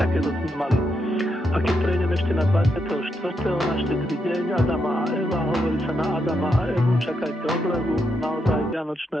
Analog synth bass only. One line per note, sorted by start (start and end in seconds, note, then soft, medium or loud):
0.00 0.19 E2 medium
0.23 0.44 E2 medium
0.71 0.92 E2 loud
1.45 1.64 E2 medium
1.69 2.43 E2 loud
2.41 2.61 G2 loud
3.38 4.04 D2 loud
4.59 4.79 D2 loud
5.32 5.52 D2 medium
5.55 6.30 D2 loud
6.29 6.48 F#2 loud
6.52 6.72 B2 soft
6.77 6.97 B2 loud
7.74 7.93 B1 medium
7.97 8.18 A1 medium
8.46 8.67 G2 loud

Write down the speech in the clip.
takéto sme mali. A keď prejdem ešte na 24. na štedrý deň Adama a Eva, hovorí sa na Adama a Evu, čakajte oblevu, naozaj vianočné